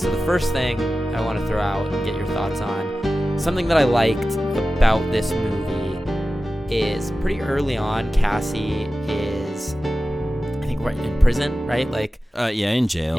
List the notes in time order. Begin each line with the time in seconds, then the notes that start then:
0.02 F#1 F#3 A#3 D#4 A#4 D#5 F#5 D#6
0.39 F#3 A#3 D#4 A#4
0.63 F#1
0.77 F#3 A#3 D#4 A#4
1.15 A#1 F#3 A#3 D#4 A#4
1.37 A#3 D#4 A#4
1.54 F#1
1.75 A#3 D#4 A#4
1.90 F#3 A#3 D#4 A#4
2.28 F#3 A#3 D#4 A#4
2.51 A#3 D#4 A#4
2.65 F#3 A#3 D#4 A#4
3.03 G1 G2 D3 G3 A#3 D4 G4 D5 G5 D6
3.40 G3 A#3 D4 G4
3.64 G1
3.78 G2 D3 G3 A#3 D4 G4
4.02 A#4
4.15 D2 G3 A#3 D4 G4 D5
4.38 G3 A#3 D4 G4
4.53 F1 F3 C4 D#4 A4 C5 D#5 F5 C6
4.76 C4 D#4 A4 D#5
4.91 F3 C4 D#4 A4
5.28 F3 C4 D#4 A4
5.51 C4 D#4 A4
5.66 F3 C4 D#4 A4
6.05 G1 G2 D3 F3 A#3 D4 G4
6.42 F3 A#3 D4 G4
6.66 G1
6.80 G2 D3 F3 A#3 D4 G4
7.17 D2
7.40 F3 A#3 D4 G4
7.55 G1
7.77 F3 A#3 D4 G4
7.93 F3 A#3 D4 G4
8.30 G2 D3 F3 A#3 D4 G4
8.68 D2 F#3 C4 D4 A4
8.92 C4 D4 A4
9.07 D3 F#3 C4 D4 A4
9.44 F#3 C4 D4 A4
9.67 D2
9.82 D3 F#3 C4 D4 A4
10.20 A1
10.43 C4 D4 A4
10.57 D2
10.80 C4 D4 A4
10.96 F#3 C4 D4 A4
11.33 D3 F#3 C4 D4 A4
11.71 F#3 C4 D4 A4
11.94 C4 D4 A4